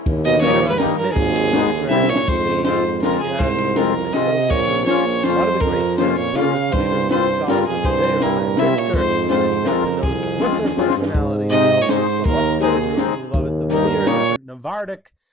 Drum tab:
RD |x--x--x-----x-----|x--x--x-----------|x-----x-----x-----|x--x--x-----x-----|
HH |------------------|------------------|------------------|------------------|
SD |------o-----o-----|------o-----o-o-o-|------o-----o-----|------o-----o-----|
BD |o-----------------|o-----------------|o-----------------|o-----------------|

RD |x-----x-----x-----|x--x--x-----x-----|x-----x-----x-----|x--x--x-----x-----|
HH |------------------|------------------|------------------|------------------|
SD |------o-----o-----|------o-----o-----|------o-----o-----|------o-----o-----|
BD |o-----------------|o-----------------|o-----------------|o-----------------|

RD |x-----x-----x-----|x--x--------------|------------------|------------------|
HH |------------------|------------------|x-----x-----x-----|x-----x-----x-----|
SD |------o-----o-----|------o-o-o-o-o-o-|------------o-----|------------o-----|
BD |o-----------------|o-----------------|o-----------------|o-----------------|

RD |------------------|
HH |x-----x-----x-----|
SD |------------o-----|
BD |o-----------------|